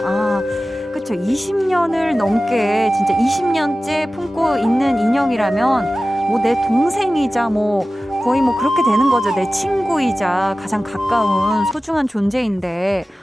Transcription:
Already playing: harmonium G2 G3, bansuri C5
1.89 bansuri F5 G5
2.14 bansuri D#5
2.28 bansuri G5
2.32 bansuri F5
2.65 bansuri G5
2.83 harmonium G2 G3
4.39 bansuri F5
4.64 bansuri G5 A#5
4.83 bansuri F5
5.36 bansuri D#5
5.68 bansuri F5
5.96 bansuri A#5
6.02 bansuri G5
8.10 bansuri G5
8.22 bansuri A#5
8.60 bansuri C6
9.35 bansuri G5
10.96 bansuri C6
11.51 bansuri A#5

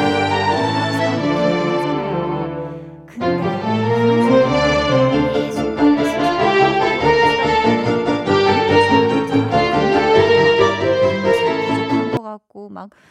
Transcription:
Already playing: double bass section G1, cello section G2, viola section D3 D4, violin section G4 A#4 G5
0.33 violin section A#5
0.54 double bass section A1, cello section A2, viola section E3 C#4, violin section E4 A4 A5
0.99 violin section E5
1.20 double bass section D2, cello section D3, viola section F3 D4, violin section D4 A4 D5
1.89 viola section G3
2.11 viola section F3
2.33 viola section E3
3.20 double bass section F1, cello section F2, viola section F3, violin section F4
3.41 double bass section G1, cello section G2, viola section G3, violin section G4
3.63 double bass section A1, cello section A2, viola section A3, violin section A4
3.84 double bass section A#1, cello section A#2, viola section A#3, violin section A#4
4.27 double bass section C2, cello section C3, viola section C4, violin section C5
4.47 double bass section D2, cello section D3, viola section D4, violin section D5
4.90 double bass section C2, cello section C3, viola section C4, violin section C5
5.12 cello section D2, double bass section D2, viola section D4 A4, violin section F5
5.33 cello section D2, double bass section D2, viola section D4 A4, violin section F5
5.55 cello section D2, double bass section D2, viola section D4 A4, violin section F5
5.76 cello section D2, double bass section D2, violin section D4 F5, viola section D4 A4
5.97 cello section D2, double bass section D2, viola section D4 A4, violin section E4 F5
6.18 cello section D2, double bass section D2, viola section D4 A4, violin section F4 F5
6.39 cello section C#2, double bass section C#2, viola section E4 A4, violin section G4 E5
6.60 double bass section C#2, cello section C#2, viola section E4 A4, violin section E5
6.80 double bass section C#2, cello section C#2, viola section E4 A4, violin section A4 E5
7.00 double bass section D2, cello section D2, viola section D4 A4, violin section A#4 F5
7.22 cello section D2, double bass section D2, viola section D4 A4, violin section F5
7.42 cello section D2, double bass section D2, viola section D4 A4, violin section A4 F5
7.64 double bass section A#1, cello section A#2, viola section D4 A#4, violin section F5
7.85 double bass section A#1, cello section A#2, viola section D4 A#4, violin section F5
8.05 double bass section A#1, cello section A#2, viola section D4 A#4, violin section F5
8.26 double bass section G1, cello section G2, viola section D4 A#4, violin section G4 G5
8.46 double bass section G1, cello section G2, viola section D4 A#4, violin section A4 G5
8.68 double bass section G1, cello section G2, viola section D4 A#4, violin section A#4 G5
8.88 double bass section A1, cello section A2, viola section C#4 A4, violin section G5
9.10 double bass section A1, cello section A2, viola section C#4 A4, violin section G5
9.31 double bass section A1, cello section A2, viola section C#4 A4, violin section G5
9.51 double bass section D2, cello section D2, viola section D4 A4, violin section F4 F5
9.72 double bass section D2, cello section D2, viola section D4 A4, violin section G4 F5
9.92 double bass section D2, cello section D2, viola section D4 A4, violin section A4 F5
10.14 double bass section G1, cello section G2, viola section E4 G4, violin section A#4 E5
10.37 double bass section G1, cello section G2, viola section E4 G4, violin section E5
10.58 double bass section G1, cello section G2, viola section E4 G4, violin section D5 E5
10.80 double bass section G1, cello section G2, viola section E4 G4, violin section C5 E5
11.02 double bass section G1, cello section G2, viola section E4 G4, violin section E5
11.24 double bass section G1, cello section G2, viola section E4 G4, violin section A#4 E5
11.45 double bass section A1, cello section A2, viola section C#4 E4, violin section A4 E5
11.68 double bass section A1, cello section A2, viola section C#4 E4, violin section E5
11.89 double bass section A1, cello section A2, viola section C#4 E4, violin section E5
12.12 double bass section A1, cello section C#3, viola section C#4 E4, violin section E5

